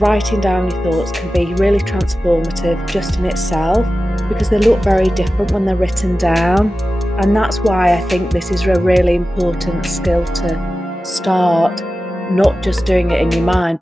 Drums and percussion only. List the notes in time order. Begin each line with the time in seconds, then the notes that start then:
0.05 closed hi-hat
0.27 closed hi-hat
0.70 closed hi-hat
0.92 open hi-hat
1.14 clap, closed hi-hat
1.35 kick, closed hi-hat
1.57 closed hi-hat
1.79 closed hi-hat
2.01 kick, closed hi-hat
2.44 closed hi-hat
2.88 clap, closed hi-hat
3.09 kick, closed hi-hat
3.31 closed hi-hat
3.53 closed hi-hat
3.75 closed hi-hat
4.18 closed hi-hat
4.40 kick
4.62 clap, closed hi-hat
4.83 kick, closed hi-hat
4.91 closed hi-hat
4.98 closed hi-hat
5.05 closed hi-hat
5.27 kick, closed hi-hat
5.49 kick, closed hi-hat
5.92 closed hi-hat
6.36 clap, closed hi-hat
6.57 kick, closed hi-hat
6.79 closed hi-hat
7.01 closed hi-hat
7.23 closed hi-hat
7.66 closed hi-hat
7.88 open hi-hat
8.10 clap, closed hi-hat
8.31 kick, closed hi-hat
8.53 closed hi-hat
8.75 closed hi-hat
8.96 kick, closed hi-hat
9.40 closed hi-hat
9.84 clap, closed hi-hat
10.05 kick, closed hi-hat
10.27 closed hi-hat
10.49 closed hi-hat
12.44 kick, closed hi-hat
12.78 cross-stick
12.88 closed hi-hat
13.31 clap, closed hi-hat
13.53 kick, closed hi-hat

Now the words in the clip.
writing down your thoughts can be really transformative just in itself because they look very different when they're written down. And that's why I think this is a really important skill to start, not just doing it in your mind,